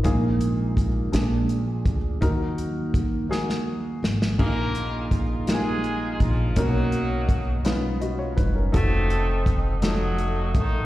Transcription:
<<
  \new Staff \with { instrumentName = "Tonewheel organ" } { \time 6/8 \key bes \phrygian \tempo 4. = 55 <f' bes'>4. <f' aes'>4. | ges'4 r2 | <aes' ees'' f'' bes''>2. | cis''2. |
<a' f'' ges'' ees'''>2. | }
  \new Staff \with { instrumentName = "Tonewheel organ" } { \clef bass \time 6/8 \key bes \phrygian <f aes ees'>4. <f aes d'>8 r4 | <ges bes ees'>8 r2 r8 | r2. | r2. |
r2. | }
  \new Staff \with { instrumentName = "Grand piano" } { \time 6/8 \key bes \phrygian << { bes,4. bes,4. | ees4. r4. | bes,4. r4. | b,4. r8 <fis' dis''>16 <f' cis''>16 <dis' b'>16 <cis' ais'>16~ |
<cis' ais'>16 r2 r8. | } \\ { <bes ees' f' aes'>4 r8 <bes d' f' aes'>4 r8 | <bes ees' ges' bes'>4 r8 <bes ees' ges' aes'>4 r8 | <bes d' ees' f' aes'>4 r8 <bes ees' f' g' aes'>4 r8 | <ais cis' dis' ais'>4 r8 <b cis' dis' f'>4 r8 |
<ees' f' ges' a'>4 r8 <f ees' ges' a'>4 r8 | } >> }
  \new Staff \with { instrumentName = "Horn section" } { \time 6/8 \key bes \phrygian << { r2. | r2. | <bes bes'>4 r8 <aes aes'>4 <f f'>8 | <fis fis'>4. r4. |
<a a'>4 r8 <ges ges'>4 <ees ees'>8 | } \\ { r2. | r2. | <ees' f'>4. <ees' f'>4. | <ais dis'>4. r4. |
<c' ees'>4. <a ees'>4. | } >> }
  \new Staff \with { instrumentName = "Upright bass" } { \clef bass \time 6/8 \key bes \phrygian bes,,4. bes,,4 d,8 | ees,2~ ees,8 aes,,8 | bes,,2~ bes,,8 bes,,8 | b,,2~ b,,8 fis,,8 |
f,,2~ f,,8 a,,8 | }
  \new DrumStaff \with { instrumentName = "Drums" } \drummode { \time 6/8 <hh bd>8 hh8 <hh bd>8 <hh sn>8 hh8 <hh bd>8 | <hh bd>8 hh8 <hh bd>8 sn16 sn8. sn16 sn16 | <cymc bd>8 hh8 <hh bd>8 <hh sn>8 hh8 <hh bd>8 | <hh bd>8 hh8 <hh bd>8 <hh sn>8 hh8 <hh bd>8 |
<hh bd>8 hh8 <hh bd>8 <hh sn>8 hh8 <hh bd>8 | }
>>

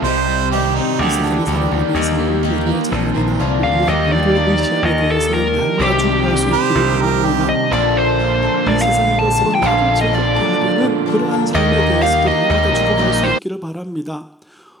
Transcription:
<<
  \new Staff \with { instrumentName = "Lead electric guitar" } { \time 4/4 \key ees \lydian \tempo 4 = 125 r1 | r2. r8 f''8 | ees''8 d''4. ees''8 a'8 bes'4 | g'2. r8 ees''8 |
d''8 c''4. d''16 f''8. a''8. g''16 | f''8. ees''16 d''4. r4. | ees''4 f''8 ees''8 ees''4. c''8 | }
  \new Staff \with { instrumentName = "Harmonica" } { \time 4/4 \key ees \lydian c''4 g'8 ees'8 g'8 r4. | r1 | r1 | r4. c''4 bes'8 g'8 r8 |
r1 | r1 | r1 | }
  \new Staff \with { instrumentName = "Tonewheel organ" } { \time 4/4 \key ees \lydian r1 | r1 | <bes ees' g'>1 | <c' d' g'>1 |
<bes d' f' a'>1~ | <bes d' f' a'>1 | <bes ees' g' bes'>1 | }
  \new Staff \with { instrumentName = "Twelve-string acoustic guitar" } { \time 4/4 \key ees \lydian <c g c' ees' g'>4 <c g c' ees' g'>8 <c' ees' g'>8 <g bes d' g'>8 <bes d' g'>8 <d g bes d' g'>4 | <ees g bes ees' g'>4 <ees g bes ees' g'>8 <bes ees' g'>8 <f c' d' bes'>8 <f c' d' bes'>8 <bes, d f c' d' bes'>4 | <ees g bes g'>4 <g bes d' g'>8 <bes g'>4. <g bes d' g'>8 <bes d' g'>8 | <c ees g c' d' g'>4 <g c' d' g'>8 <g c' d' g'>4. <g c' d' g'>8 <g c' d' g'>8 |
<bes, d f bes d' a'>4 <f bes d' a'>8 <f bes d' a'>4. <f bes d' a'>8 <f bes d' a'>8 | <bes, d f bes d' a'>4 <f bes d' a'>8 <f bes d' a'>4. <f bes d' a'>8 <f bes d' a'>8 | <ees g bes ees' bes'>8 <bes ees' bes'>8 <ees g bes ees' bes'>8 <bes ees' bes'>8 <g bes ees' bes'>8 <bes ees' bes'>8 <ees g bes ees' bes'>4 | }
  \new Staff \with { instrumentName = "Overdriven electric guitar" } { \time 4/4 \key ees \lydian c8 g8 ees8 g8 d8 d'8 g'8 bes8 | ees8 bes8 ees8 bes8 bes,8 c'8 f'8 bes8 | <ees bes ees' g'>1 | <c ees g c' g'>1 |
<bes, d bes d' f'>1 | <bes, d bes d' f'>1 | <ees bes ees' g'>4. <bes ees' g'>8 <ees bes ees' g'>8 <bes ees' g'>8 <ees bes ees' g'>8 <bes ees' g'>8 | }
  \new Staff \with { instrumentName = "Picked electric bass" } { \clef bass \time 4/4 \key ees \lydian c,2 d,4 d,8 d,16 r16 | ees,2 bes,,8 bes,,8 c,8 d,8 | ees,2 ees,2 | c,2 c,2 |
bes,,2 bes,,2 | bes,,2 r2 | ees,2 ees,8 bes,,4. | }
>>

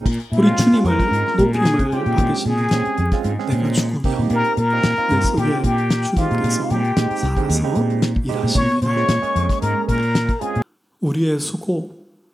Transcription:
<<
  \new Staff \with { instrumentName = "Flute" } { \time 4/4 \key bes \dorian \tempo 4 = 113 r8 f''4 bes''4~ bes''16 aes''8. g''8~ | g''8 aes''4. r2 | bes''8 bes''4. g''8 g''4 f''8~ | f''8 g''4. r2 |
des'''8 des'''4. bes''8 bes''4 aes''8 | }
  \new Staff \with { instrumentName = "Muted trumpet" } { \time 4/4 \key bes \dorian r8 f'4 bes'4~ bes'16 aes'8. g'8~ | g'8 aes'4. r2 | bes'8 bes'4. g'8 g'4 f'8~ | f'8 g'4. r2 |
des''8 des''4. bes'8 bes'4 aes'8 | }
  \new Staff \with { instrumentName = "Tine electric piano" } { \time 4/4 \key bes \dorian r8. <aes c' des' f'>16 r16 <aes c' des' f'>4. r8. <aes c' des' f'>8~ | <aes c' des' f'>8 r8 <aes c' des' g'>8 r16 <aes c' des' f'>16 r16 <aes c' des' aes'>4 r16 <bes c' ees' g'>8~ | <bes c' ees' g'>8 r16 <bes c' ees' g'>16 r16 <bes c' ees' f'>4. r8. <aes c' ees' g'>8~ | <aes c' ees' g'>8. r16 <aes c' ees' g'>8 r16 <aes c' ees' g'>16 r16 <aes c' ees' g'>4 r16 <aes c' ees' g'>8 |
r8. <aes c' des' f'>16 r16 <aes bes des' aes'>4. r8. <aes c' des' f'>8 | }
  \new Staff \with { instrumentName = "Fretless electric bass" } { \clef bass \time 4/4 \key bes \dorian bes,16 r16 bes,8 bes,16 r16 f,16 r16 aes,16 r16 bes,4 r16 bes,16 | bes,16 r16 bes,8 bes,16 r16 f,16 r16 aes,16 r16 bes,4 r16 bes,16 | bes,16 r16 bes,8 bes,16 r16 g,16 r16 bes,16 r16 bes,4 r16 bes,16 | bes,16 r16 bes,8 bes,16 r16 c,16 r16 ees,16 r16 bes,4 r16 bes,16 |
bes,16 r16 bes,8 bes,16 r16 f,16 r16 aes,16 r16 bes,4 r16 bes,16 | }
  \new DrumStaff \with { instrumentName = "Drums" } \drummode { \time 4/4 <cymc bd>16 hh16 hh8 <hh sn>16 <hh sn>16 hh16 <hh bd>16 hh16 sn16 <hh bd>16 hh16 <hh sn>16 <hh bd>16 hh16 hh16 | <hh bd>8 hh16 hh16 <hh sn>16 hh16 hh16 <hh bd sn>16 hh16 sn16 hh16 hh16 <hh sn>8 <hho bd>8 | hh16 hh16 hh8 <hh sn>16 hh16 hh16 <hh bd sn>16 hh8 <hh bd>16 hh16 <hh sn>16 hh16 <hh bd sn>16 hh16 | hh8 hh16 hh16 <hh sn>16 hh16 hh16 <hh bd>16 hh8 hh16 hh16 <hh sn>16 bd16 hho8 |
<hh bd>16 hh16 hh16 sn16 <hh sn>16 hh16 hh16 <hh bd sn>16 hh8 <hh bd>16 hh16 <hh sn>16 <hh bd>16 hh16 hh16 | }
>>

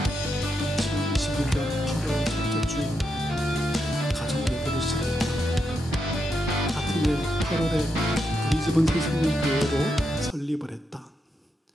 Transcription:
<<
  \new Staff \with { instrumentName = "Lead electric guitar" } { \time 4/4 \key a \minor \tempo 4 = 163 <d' d''>8 <b b'>8 <d' d''>8 <d' d''>8 <e' e''>4 <d' d''>8 <d' d''>8 | <c' c''>4 r8 <d' d''>8 <e' e''>4. r8 | <g' g''>8. <f' f''>8. <f' f''>8 <e' e''>8. <d' d''>8. <c' c''>8 | <d' d''>8 <e' e''>4 <b b'>2 r8 |
<e' e''>8 <d' d''>8 <f' f''>8 <f' f''>8 <g' g''>4 <f' f''>8 <f' f''>8 | <e' e''>4 r8 <f' f''>8 <g' g''>4. r8 | <d' d''>8 <b b'>8 <d' d''>8 <d' d''>8 <e' e''>4 <d' d''>8 <b b'>8 | }
  \new Staff \with { instrumentName = "Distorted electric guitar" } { \clef bass \time 4/4 \key a \minor r1 | r1 | r1 | r1 |
<g, d g b d'>8 r4 <g, d g b d'>8 r2 | <a, e a c' e'>8 r4 <a, e a c' e'>8 r2 | <d f a d'>8 r4 <d f a d'>8 r2 | }
  \new Staff \with { instrumentName = "Overdriven electric guitar" } { \clef bass \time 4/4 \key a \minor r1 | r1 | r1 | r1 |
<g, d g>8 r4 <g, d g>8 r2 | <a, e a>8 r4 <a, e a>8 r2 | <d a d'>8 r4 <d a d'>8 r2 | }
  \new Staff \with { instrumentName = "Picked electric bass" } { \clef bass \time 4/4 \key a \minor g,,8 g,,8 g,,8 g,,8 g,,8 g,8 g,,8 b,,8 | a,,8 a,,8 a,,8 a,,8 a,,8 a,8 a,,8 a,,8 | d,8 d,8 d,8 d,8 d,8 d8 d,8 d,8 | e,,8 e,,8 e,,8 e,,8 e,,8 e,8 e,,8 e,,8 |
g,,8 g,,8 g,,8 g,,8 g,,8 g,8 g,,8 g,,8 | a,,8 a,,8 a,,8 a,,8 a,,8 a,8 a,,8 a,,8 | d,8 d,8 d,8 d,8 d,8 d8 d,8 a,,8 | }
  \new DrumStaff \with { instrumentName = "Drums" } \drummode { \time 4/4 <cymc bd>8 hho8 hho8 hho8 <hho sn>8 hho8 <hho bd>8 hho8 | <hho bd>8 hho8 hho8 hho8 <hho sn>8 hho8 <hho bd>8 hho8 | <hho bd>8 hho8 hho8 hho8 <hho sn>8 hho8 <hho bd>8 hho8 | <hho bd>8 hho8 hho8 hho8 <hho sn>8 hho8 <hho bd>8 hho8 |
<cymc bd>8 hho8 hho8 hho8 <hho sn>8 hho8 <hho bd>8 hho8 | <hho bd>8 hho8 hho8 hho8 <hho sn>8 hho8 <hho bd>8 hho8 | <hho bd>8 hho8 hho8 hho8 <hho sn>8 hho8 <hho bd>8 hho8 | }
>>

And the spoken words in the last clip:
2011년 8월 첫째 주일 가정 예배를 시작했다. 같은 해 8월에 브리즈번 새생명교회로 설립을 했다.